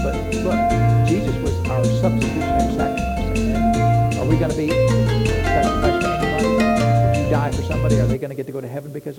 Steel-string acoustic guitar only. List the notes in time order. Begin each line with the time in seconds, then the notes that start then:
0.13 D#3 A3 C4 F4
0.32 D#3 A3 C4 F4
0.70 D3 A#3 C4 F4
1.26 A#3 C4 F4
1.46 muted steel-string acoustic guitar stroke
1.64 A#3 C4 F4
1.83 D3 A#3 C4 F4
2.21 C3 D#3 A3 C4 F4
2.78 D#3 A3 C4 F4
2.98 muted steel-string acoustic guitar stroke
3.16 D#3 A3 C4 F4
3.35 D#3 A3 C4 F4
3.73 D3 A#3 C4 F4
4.30 A#3 C4 F4
4.50 muted steel-string acoustic guitar stroke
4.68 A#3 C4 F4
4.87 D3 A#3 C4 F4
5.25 C3 D#3 A3 C4 F4
5.82 D#3 A3 C4 F4
6.01 muted steel-string acoustic guitar stroke
6.20 D#3 A3 C4 F4
6.39 D#3 A3 C4 F4
6.77 D3 A#3 C4 F4
7.33 A#3 C4 F4
7.53 muted steel-string acoustic guitar stroke
7.72 A#3 C4 F4
7.90 D3 A#3 C4 F4